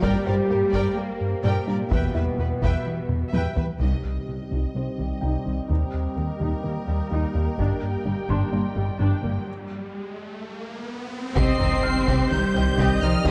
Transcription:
Already playing: ambient pad A#3 G5
0.02 analog synth bass G2, double bass section G2, ambient pad G3 G4, synth arpeggio sound G3, cello section G3, french horn section G4, viola section A#4, violin section D5 G5, taiko
0.26 double bass section G2, analog synth bass G2, synth arpeggio sound G4, viola section A#4, violin section A#4 D5, felt piano C5
0.50 double bass section G2, analog synth bass G2, synth arpeggio sound A#3, violin section G4 A#4, viola section A#4
0.73 double bass section G2, analog synth bass G2, synth arpeggio sound G3, viola section A#4, violin section D5 G5, taiko
0.97 analog synth bass G3, cello section A#3, french horn section A#4
1.21 analog synth bass G2
1.44 double bass section G2, analog synth bass G2, cello section A#2, synth arpeggio sound G3, french horn section A#3, viola section A#4, violin section D5 G5
1.67 double bass section G2, analog synth bass G3, synth arpeggio sound D4, violin section A#4 D5, viola section A#4
1.91 analog synth bass E2, double bass section E2, cello section B2, synth arpeggio sound E3, french horn section B3, ambient pad B3, viola section B4, violin section E5 G5, taiko
2.15 double bass section E2, analog synth bass E2, synth arpeggio sound E4, viola section B4, violin section B4 E5, felt piano B4
2.38 double bass section E2, analog synth bass E2, synth arpeggio sound G3, violin section G4 B4, viola section B4
2.62 double bass section E2, analog synth bass E2, synth arpeggio sound E3, viola section B4, violin section E5 G5, taiko
2.86 analog synth bass E3
3.09 analog synth bass E2, taiko mid
3.33 double bass section E2, analog synth bass E2, synth arpeggio sound E3, viola section B4, violin section E5 G5, taiko high
3.56 double bass section E2, analog synth bass E3, synth arpeggio sound B3, violin section B4 E5, viola section B4, taiko low
3.79 cello section C2, analog synth bass C2, double bass section C2, synth arpeggio sound C3, ambient pad G3 C4 G4 D#5, french horn section G3 D#4, viola section D#4, violin section D#5 G5, taiko
4.04 analog synth bass C2
4.27 double bass section C2, cello section C2, analog synth bass C3, synth arpeggio sound G3, viola section G3
4.51 double bass section C2, cello section C2, analog synth bass C2, synth arpeggio sound C3, viola section D#4
4.75 double bass section C2, cello section C2, analog synth bass C3, synth arpeggio sound G3, viola section C4, felt piano C4 C5
4.98 cello section C2, analog synth bass C2, double bass section C2, synth arpeggio sound D#3, viola section G3
5.21 cello section C2, double bass section C2, analog synth bass C2, synth arpeggio sound C3, viola section D#4, felt piano G5
5.45 analog synth bass C2, double bass section C2, cello section C2, synth arpeggio sound D#3, viola section C4
5.69 cello section D#2, double bass section D#2, analog synth bass D#2, synth arpeggio sound D#3, ambient pad A#3, french horn section A#3, viola section D#4, violin section A#4
5.94 analog synth bass D#2
6.17 cello section D#2, double bass section D#2, analog synth bass D#3, viola section G3, synth arpeggio sound A#3
6.40 cello section D#2, double bass section D#2, analog synth bass D#2, synth arpeggio sound D#3, viola section D#4
6.64 cello section D#2, double bass section D#2, analog synth bass D#3, synth arpeggio sound A#3, viola section A#3
6.87 double bass section D#2, cello section D#2, analog synth bass D#2, synth arpeggio sound G3, viola section G3
7.11 double bass section D#2, cello section D#2, analog synth bass D#2, synth arpeggio sound D#3, viola section D#4
7.34 cello section D#2, analog synth bass D#2, double bass section D#2, synth arpeggio sound G3, viola section A#3
7.58 double bass section G1, cello section G2, analog synth bass G2, french horn section G3, synth arpeggio sound G3, viola section D4, ambient pad D5, violin section G5, taiko, riser
7.82 analog synth bass G2
8.06 double bass section G1, cello section G2, analog synth bass G3, viola section G3, synth arpeggio sound D4
8.29 double bass section G1, cello section G2, analog synth bass G2, synth arpeggio sound G3, viola section D4, felt piano C6
8.53 double bass section G1, cello section G2, analog synth bass G3, viola section A#3, synth arpeggio sound D4
8.76 double bass section G1, cello section G2, analog synth bass G2, viola section G3, synth arpeggio sound A#3
9.00 double bass section G1, cello section G2, analog synth bass G2, synth arpeggio sound G3, viola section D4
9.22 double bass section G1, cello section G2, analog synth bass G2, viola section A#3, synth arpeggio sound A#3
11.35 double bass section C2, analog synth bass C2, synth arpeggio sound C3, trombone section D#3 G3, ambient pad G3 C4 G4 D#5, violin section C4 G4 C7, french horn section C4 G4, cello section C4, viola section D#5, taiko, impact
11.60 double bass section C2, analog synth bass C2, synth arpeggio sound D#3, violin section D#4 C5, taiko low-mid
11.83 analog synth bass C2, viola section C5, felt piano F6
12.07 double bass section C2, analog synth bass C2, synth arpeggio sound C3, violin section C4 G4, taiko
12.31 analog synth bass C2, double bass section C2, synth arpeggio sound D#3, cello section G3, violin section D#4 C5 G6
12.54 analog synth bass C2, double bass section C2, synth arpeggio sound C4, violin section G4 D#5
12.78 analog synth bass C2, double bass section C2, synth arpeggio sound C3, violin section C4 G4, viola section D#5, taiko
13.01 analog synth bass C2, double bass section C2, cello section F3, synth arpeggio sound C4, violin section D#4 C5 F6
13.25 analog synth bass D#2, double bass section D#2, cello section D#3, synth arpeggio sound D#3, ambient pad A#3, violin section A#3 G4 D#6, french horn section A#3, viola section C5, taiko

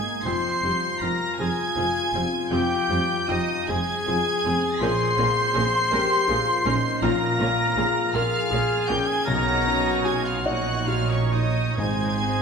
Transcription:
Already playing: felt piano G#2 G#3 A#3 D#4 G#4, french horn section D#4, oboe G#4, violin section G#5 G#6
0.24 double bass section F1, felt piano F2, cello section F2, viola section C4 G4, french horn section F4, oboe C5, violin section C6 C7, flute C6
0.62 double bass section F1, cello section F2, felt piano G3, viola section C4 G4
1.00 double bass section F1, cello section F2, viola section C4 G4, felt piano F4, oboe A#4, violin section A#5 A#6, flute A#5
1.39 double bass section F1, cello section F2, viola section C4 G#4, felt piano G#4, oboe G#4, violin section G#5 G#6, flute G#5
1.76 double bass section F1, cello section F2, viola section C4 G#4, felt piano F4
2.14 double bass section F1, cello section F2, viola section G3 C4, felt piano C4
2.51 double bass section F1, felt piano F2, cello section F2, viola section C4 G4, oboe G4, violin section G5 G6, flute G5
2.89 double bass section F1, cello section F2, felt piano G3, viola section C4 G4
3.28 double bass section F1, cello section F2, viola section C4 G4, oboe D#4, felt piano F4, violin section D#5 D#6, flute D#5
3.67 double bass section F1, cello section F2, viola section C4 G#4, french horn section G#4, felt piano G#4, oboe G#4, violin section G#5 G#6, flute G#5
4.07 double bass section F1, cello section F2, viola section C4 G#4, felt piano F4
4.45 double bass section F1, cello section F2, felt piano C4, viola section C4 G#4
4.80 double bass section A#1, felt piano A#1, cello section A#2, viola section C#4 A#4, oboe C5, flute C6, violin section C6 C7
5.17 double bass section A#1, cello section A#2, felt piano A#3, viola section C#4 A#4
5.53 double bass section A#1, cello section A#2, viola section C#4 A#4, felt piano G#4
5.91 double bass section A#1, cello section A#2, viola section C#4 A#4, french horn section G4, felt piano A#4
6.28 double bass section A#1, cello section A#2, viola section C#4 A#4, french horn section F4, felt piano G#4
6.65 double bass section A#1, cello section A#2, viola section C#4 A#4, felt piano C#4, french horn section D#4
7.01 double bass section A#1, felt piano A#1, cello section A#2, viola section C#4 A#4, french horn section F4, oboe A#4, flute A#5, violin section A#5 A#6
7.39 double bass section A#1, cello section A#2, felt piano A#3, viola section C#4 A#4
7.76 double bass section A#1, cello section A#2, viola section C#4 A#4, felt piano G#4
8.14 double bass section A#1, cello section A#2, viola section C#4 A#4, oboe F4, french horn section G#4, felt piano A#4, flute F5, violin section F5 F6
8.50 double bass section A#1, cello section A#2, viola section C#4 A#4, felt piano G#4
8.88 double bass section A#1, cello section A#2, viola section C#4 A#4, felt piano C#4, oboe G4, violin section G5 G6, flute G5
9.07 oboe G#4, violin section G#5 G#6, flute G#5
9.25 felt piano B1, double bass section B1, cello section B2, viola section D#4 C#5, french horn section F#4, oboe A#4, violin section A#5 A#6, flute A#5
9.67 felt piano C#4
10.04 felt piano F#4, oboe G#4, violin section G#5 G#6, flute G#5
10.24 oboe F4, flute F5, violin section F5 F6
10.41 double bass section A#1, flute F#5, violin section F#5
10.46 cello section A#2, french horn section D#4, viola section D#4 C#5, oboe F#4, felt piano C#5, violin section F#6
10.85 oboe F4, felt piano F#4, flute F5, violin section F5 F6
11.10 oboe C#4, flute C#5, violin section C#5 C#6
11.32 oboe D#4, felt piano D#4, flute D#5, violin section D#5 D#6
11.76 double bass section G#1, timpani G#2, felt piano G#2, cello section G#2, french horn section C4, viola section D#4 C5, oboe G#4, flute G#5, violin section G#6
11.80 violin section G#5
12.22 felt piano C4

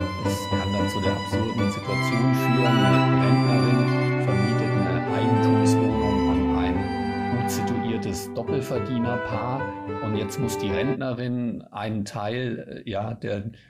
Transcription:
0.00 violin C6
0.25 cello G2, viola D4, violin B4 B5
0.51 cello G2, viola D4, violin B4
0.78 cello G2, viola D4, violin B4
1.05 cello G2, viola D4, violin B4
1.32 cello G2, viola D4, violin B4
1.58 cello G2, viola D4, violin B4 D6
1.85 cello C3, viola E4, violin G4 C6
2.12 violin D6
2.39 violin E6
2.66 violin F#6
2.93 violin E6
3.20 violin D6
3.46 viola D4, violin F#4
3.87 violin C6
4.00 violin C6
4.27 cello B2, viola D4, violin G4 D6
5.07 cello A2, viola C4, violin A4 F#5
5.36 violin G5
5.63 violin A5
5.91 cello D2, viola C4, violin A4 B5
6.34 violin A5
6.48 violin F#5
6.75 cello G2, viola B3, violin G4 G5
8.46 cello G2, violin E4 B5, viola G4
8.75 cello G2, viola A4, violin B5
9.03 cello G2, viola B4, violin B5
9.31 cello G2, violin D4 B5, viola C5
9.59 cello G2, viola B4, violin B5
9.87 cello G2, viola A4, violin B5
10.14 cello G2, violin C4 C6, viola G4
10.42 cello G2, violin D4 C6
10.69 cello G2, violin E4 C6

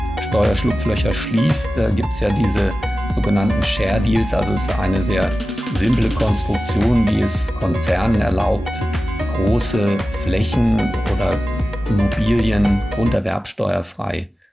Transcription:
Already playing: log drum bass D#2, ambient pad D#3 A#3 C#4 F#4, grand piano G#5
0.05 shaker
0.17 grand piano F#5, cross-stick, open hi-hat, shaker
0.32 log drum bass D#2, high agogo, shaker
0.44 kick, clap, low woodblock, shaker
0.58 high agogo, shaker
0.70 log drum bass C#2, grand piano D#5, open hi-hat, shaker
0.85 high agogo, shaker
0.97 kick, shaker
1.11 cross-stick, shaker
1.24 open hi-hat, shaker
1.37 grand piano C#5, high agogo, shaker
1.50 log drum bass C#2, grand piano C#5, kick, clap, low woodblock, shaker
1.64 cross-stick, high agogo, shaker
1.77 log drum bass B1, ambient pad D3 A3 B3 F#4, open hi-hat, shaker
1.91 log drum bass D#2, shaker
2.03 log drum bass B1, grand piano A5, kick, high agogo, shaker
2.18 shaker
2.30 grand piano G#5, cross-stick, open hi-hat, shaker
2.44 log drum bass B1, cross-stick, high agogo, shaker
2.57 kick, clap, low woodblock, shaker
2.71 high agogo, shaker
2.83 log drum bass B1, grand piano F#5, cross-stick, open hi-hat, shaker
2.97 high agogo, shaker
3.10 log drum bass A1, kick, shaker
3.24 cross-stick, shaker
3.36 open hi-hat, shaker
3.50 log drum bass B1, grand piano D5, high agogo, shaker
3.62 log drum bass B1, grand piano D5, kick, clap, low woodblock, shaker
3.77 high agogo, shaker
3.89 log drum bass A1, cross-stick, open hi-hat, shaker
4.03 log drum bass A1, shaker
4.15 log drum bass B1, grand piano G#5, kick, high agogo, shaker
4.30 shaker
4.42 grand piano F#5, cross-stick, open hi-hat, shaker
4.56 log drum bass B1, high agogo, shaker
4.68 grand piano D#5, kick, clap, low woodblock, shaker
4.83 high agogo, shaker
4.96 log drum bass A1, cross-stick, open hi-hat, shaker
5.10 high agogo, shaker
5.21 grand piano D5, kick, snare, shaker
5.31 snare
5.36 snare, shaker
5.49 snare, open hi-hat, shaker
5.58 snare
5.63 snare, high agogo, shaker
5.75 log drum bass A1, kick, snare, low woodblock, shaker
5.84 snare
5.89 snare, high agogo, shaker
6.02 log drum bass G#1, snare, open hi-hat, shaker
6.11 snare
6.16 log drum bass B1, shaker
6.20 snare
6.28 log drum bass D#2, ambient pad D#3 A#3 C#4, synth pluck D#4 F#4 C#5, grand piano G#5, kick, crash, high agogo
6.42 shaker
6.54 grand piano F#5, cross-stick, open hi-hat, shaker
6.69 log drum bass D#2, synth pluck D#4 F#4 C#5, cross-stick, high agogo, shaker
6.81 kick, clap, low woodblock, shaker
6.95 high agogo, shaker
7.07 log drum bass D#2, synth pluck D#4 F#4 C#5, grand piano D#5, cross-stick, open hi-hat, shaker
7.15 grand piano F#5
7.22 grand piano D#5, high agogo, shaker
7.35 log drum bass C#2, kick, shaker
7.48 cross-stick, shaker
7.61 synth pluck D#4 F#4 C#5, open hi-hat, shaker
7.74 log drum bass D#2, grand piano C#5, high agogo, shaker
7.87 log drum bass D#2, grand piano C#5, kick, clap, low woodblock, shaker
8.02 high agogo, shaker
8.14 log drum bass C#2, cross-stick, open hi-hat, shaker
8.28 log drum bass C#2, shaker
8.40 log drum bass D#2, synth pluck D#4 F#4 C#5, grand piano G#5, kick, high agogo, shaker
8.55 shaker
8.66 grand piano F#5, cross-stick, open hi-hat, shaker
8.81 log drum bass D#2, synth pluck D#4 F#4 C#5, high agogo, shaker
8.94 kick, clap, low woodblock, shaker
9.08 high agogo, shaker
9.19 log drum bass C#2, synth pluck D#4 F#4 C#5, grand piano D#5, open hi-hat, shaker
9.34 high agogo, shaker
9.47 kick, shaker
9.61 cross-stick, shaker
9.73 synth pluck D#4 F#4 C#5, open hi-hat, shaker
9.86 grand piano C#5, high agogo, shaker
9.99 log drum bass C#2, grand piano C#5, kick, clap, low woodblock, shaker
10.14 cross-stick, high agogo, shaker
10.27 log drum bass B1, ambient pad D3 A3 B3, open hi-hat, shaker
10.40 log drum bass D#2, shaker
10.52 log drum bass B1, synth pluck D4 A4 B4, grand piano G#5, kick, high agogo, shaker
10.67 shaker
10.79 grand piano F#5, cross-stick, open hi-hat, shaker
10.93 log drum bass B1, synth pluck D4 A4 B4, cross-stick, high agogo, shaker
11.06 kick, clap, low woodblock, shaker
11.20 high agogo, shaker
11.25 grand piano F#5
11.32 log drum bass B1, synth pluck D4 A4 B4, grand piano D#5, cross-stick, open hi-hat, shaker
11.47 high agogo, shaker
11.59 log drum bass A1, kick, shaker
11.73 cross-stick, shaker
11.86 synth pluck D4 A4 B4, open hi-hat, shaker
11.99 log drum bass B1, grand piano D5, high agogo, shaker
12.11 log drum bass B1, grand piano D5, kick, clap, low woodblock, shaker
12.26 high agogo, shaker
12.39 log drum bass A1, ambient pad C#3, cross-stick, open hi-hat, shaker
12.53 log drum bass A1, shaker
12.65 log drum bass B1, synth pluck D4 A4 B4, grand piano F#5, kick, high agogo, shaker
12.80 shaker
12.91 grand piano D#5, cross-stick, open hi-hat, shaker
13.06 log drum bass B1, synth pluck D4 A4 B4, high agogo, shaker

